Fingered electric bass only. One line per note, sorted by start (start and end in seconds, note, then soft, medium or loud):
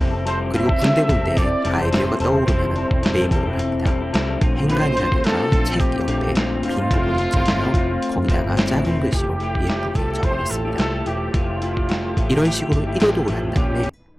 0.00 0.77 F1 medium
1.09 1.54 F1 loud
1.65 2.09 F1 medium
2.20 2.42 E1 loud
2.48 2.82 F1 loud
2.91 3.23 E1 medium
3.31 4.10 E1 medium
4.14 4.36 C2 medium
4.42 5.20 A#1 loud
5.52 5.97 A#1 loud
6.08 6.63 A#1 medium
6.63 6.85 E1 medium
6.91 7.25 F1 loud
7.34 7.66 G1 medium
7.74 7.96 F1 medium
8.17 8.27 F2 loud
8.29 8.41 F1 medium
8.44 8.67 G1 medium
8.72 8.82 A1 medium
8.84 9.07 E1 medium
9.13 9.92 F1 medium
9.95 10.18 C2 medium
10.23 10.45 F1 medium
10.51 10.73 A1 medium
10.79 11.01 C2 medium
11.06 11.29 E1 medium
11.34 12.13 F1 medium
12.17 12.62 A1 medium
12.72 12.94 G1 medium
13.00 13.23 A1 medium
13.28 13.50 A1 medium
13.56 13.90 A#1 medium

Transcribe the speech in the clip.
그리고 군데군데 아이디어가 떠오르면 메모를 합니다. 행간이라든가 책 옆에 빈 부분 있잖아요. 거기다가 작은 글씨로 예쁘게 적어 놨습니다. 이런 식으로 1회독을 한 다음에